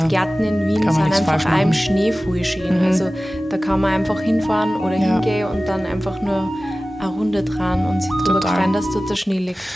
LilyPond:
<<
  \new Staff \with { instrumentName = "Flute" } { \time 5/4 \key b \major \tempo 4 = 164 r8 dis''4. ais''4 fis''4 fis''4 | dis''4 r8 dis''8 cis''4 dis''16 dis''16 cis''4 r8 | r8 dis''4. ais''4 fis''4 fis''4 | dis''4 r8 fis''8 ais''4 gis''16 fis''16 fis''4 r8 |
r8 fis''4. dis'''4 b''4 b''4 | }
  \new Staff \with { instrumentName = "Marimba" } { \time 5/4 \key b \major dis'4 cis'8 dis'8 dis'4 cis'8 dis'8 fis'4 | fis'8 e'8 fis'4 dis'8 cis'8 cis'4 dis'8 dis'8 | dis'4 cis'8 dis'8 dis'4 cis'8 dis'8 fis'4 | fis'8 e'8 fis'4 dis'8 cis'8 cis'4 dis'8 dis'8 |
dis'4 cis'8 dis'8 dis'4 cis'8 dis'8 fis'4 | }
  \new Staff \with { instrumentName = "Upright bass" } { \clef bass \time 5/4 \key b \major b,,4 fis,4 b,,4 fis,4 b,,4 | dis,4 ais,,4 dis,4 ais,,4 dis,4 | b,,4 fis,4 b,,4 fis,4 ais,,4 | dis,4 ais,,4 dis,4 ais,,4 dis,4 |
b,,4 fis,4 b,,4 fis,4 b,,4 | }
>>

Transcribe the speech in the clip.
und Gärten in Wien sind einfach auch im. Schnee voll schön. Also da kann man einfach hinfahren oder Ja. hingehen und dann einfach nur eine Runde dran und sich darüber Total. dass dort der Schnee liegt.